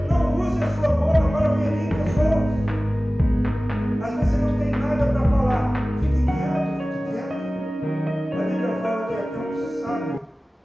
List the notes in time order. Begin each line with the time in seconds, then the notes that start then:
Already playing: C#4 F4 G#4 D#5
0.10 G#1 G#2 D#3 G#3 B3 D#4 A#4, kick
0.52 G#1
0.62 G#3 B3 D#4 A#4, clap
0.88 D#2
1.13 G#2 D#3 G#3 B3 D#4 A#4, kick
1.39 G#2
1.65 G#3 B3 D#4 A#4, clap
1.90 F#1 G#3 B3 D#4 A#4, snare
2.06 snare
2.17 G#1 G#3 B3 D#4 A#4, kick
2.58 G#1
2.68 G#3 B3 D#4 A#4, clap
3.19 G#1 G#3 B3 D#4 A#4, kick
3.44 B3 D#4 A#4, clap
3.70 G#3 B3 D#4 A#4, clap
3.96 B3 D#4 A#4
4.21 G#1 G#3 B3 D#4 A#4, kick
4.48 tambourine
4.73 G#3 B3 D#4 A#4, clap
4.99 B1, tambourine
5.24 G#1 G#3 B3 D#4 A#4, kick
5.50 B3 D#4 A#4, clap, tambourine
5.75 G#3 B3 D#4 A#4, clap
6.01 C#2 B3 D#4 A#4, tambourine
6.28 D#3 F#3 C#4 D#4 A#4 F#5
6.55 D#5
6.80 C#5
7.04 C#4 D#4 A#4
7.30 F#3 C#4 D#4 A#4 D#5
7.56 C#4 D#4 A#4
7.82 D#3 F#3 C#4 D#4 A#4
8.07 C#4 D#4 A#4 D#5
8.32 F#3 C#4 D#4 A#4 C#5
8.59 C#5
8.85 A#4
9.10 C#4 D#4 A#4
9.36 F#3 C#4 D#4 A#4
9.61 C#4 D#4 A#4
9.86 F#3 C#4 D#4 A#4
10.12 F4 G#4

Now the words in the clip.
Não use a sua boca para ferir pessoas. Às vezes você não tem nada para falar. Fique quieto, fique quieta. A Bíblia fala que até um sábio